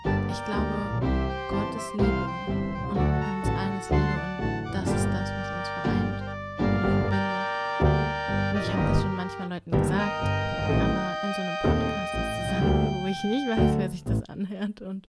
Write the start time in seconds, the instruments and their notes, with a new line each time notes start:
0.04 grand piano G1 G2 D3 G3 A#3 G4, double bass G1, string section A#3 D4 G4, bandoneon D5 A5
0.30 bandoneon A#4 D5 G5
0.52 grand piano D2 D3 G3 A#3 G4, double bass D2, string section A#3 D4 G4
0.78 double bass A#1
0.83 grand piano A1
0.90 grand piano A#1
0.96 grand piano B1
1.01 grand piano C2 C3 E3 G3 C4 G4, double bass C2, string section C4 E4 G4, bandoneon G4 C5 E5
1.29 bandoneon G5
1.49 double bass G1, grand piano G1 G2 E3 G3 C4 G4, string section C4 E4 G4, bandoneon A5
1.77 bandoneon E5
1.98 grand piano C2 C3 E3 G3 C4 G4, double bass C2, string section C4 E4 G4, bandoneon C5
2.02 bandoneon F5
2.27 bandoneon G5
2.47 double bass G1, grand piano G1 G2 E3 G3 C4 G4, string section C4 E4 G4, bandoneon E5
2.70 double bass C2
2.75 grand piano B1, bandoneon G5
2.83 grand piano C2
2.89 grand piano C#2
2.95 grand piano D2 D3 F#3 A3 F#4, double bass D2, string section A3 D4 F#4, bandoneon F#4 A4
2.99 bandoneon D5
3.21 bandoneon A#5
3.43 double bass A1, grand piano A1 A2 D3 F#3 A3 F#4, string section A3 D4 F#4, bandoneon A5
3.70 bandoneon F#5
3.90 double bass D2, grand piano D2 D3 F#3 A3 F#4, string section A3 D4 F#4, bandoneon F#5 A5 C6
4.17 bandoneon D5
4.39 grand piano A1 A2 D3 F#3 A3 F#4, double bass A1, string section A3 D4 F#4, bandoneon A5
4.65 double bass F1, bandoneon D6
4.69 grand piano E2
4.75 grand piano F2
4.81 grand piano F#2, bandoneon A5
4.86 double bass G1, grand piano A#2 D3 G3, string section A#3 D4 G4
4.91 bandoneon A#4 D5 G5
5.84 double bass G1, grand piano A#2 D3 G3, string section A#3 D4 G4
6.12 bandoneon D5
6.21 bandoneon C5
6.27 bandoneon D5
6.58 double bass G1, grand piano A#2 D3 G3, string section A#3 D4 G4, bandoneon D5
6.62 bandoneon A#4 F5
6.83 grand piano G1 G2 D3 G3 A#3 G4, double bass G1
7.10 bandoneon A#4 D5 G5
7.80 grand piano D2 D3 G3 A#3 G4, double bass D2, bandoneon A#4 D5
7.85 bandoneon G5
8.28 grand piano G1 G2, double bass G1
8.54 double bass F1, bandoneon G4 A#4 D#5
8.59 grand piano E2
8.66 grand piano F2
8.71 grand piano F#2
8.76 grand piano G1 G2 D#3 G3 A#3 G4, double bass G1
9.73 double bass G1, grand piano G1 G2 D#3 G3 A#3 G4
9.98 bandoneon A#4 D#5 G5
10.20 double bass G1, grand piano G1 G2
10.45 double bass G1
10.51 grand piano F#1
10.58 grand piano G1
10.64 grand piano G#1
10.69 grand piano A1 A2 D#3 A3 C4 A4, double bass A1
11.64 grand piano D#1 D#2 D#3 A3 C4 A4, double bass D#2
12.13 grand piano A1 A2, double bass A1
12.37 double bass C2
12.44 grand piano B1
12.49 grand piano C2
12.56 grand piano C#2
12.61 double bass D2, grand piano D2 D3 G3 A#3 G4
13.57 double bass D2, grand piano D2 D3 F#3 A3 F#4
14.06 grand piano A1 A2, double bass A1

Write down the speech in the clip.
Ich glaube, Gott ist Liebe und uns allen ist Liebe und das ist das, was uns vereint oder verbindet. Und ich habe das schon manchmal Leuten gesagt, aber in so einem Podcast das zu sagen, wo ich nicht weiß, wer sich das anhört und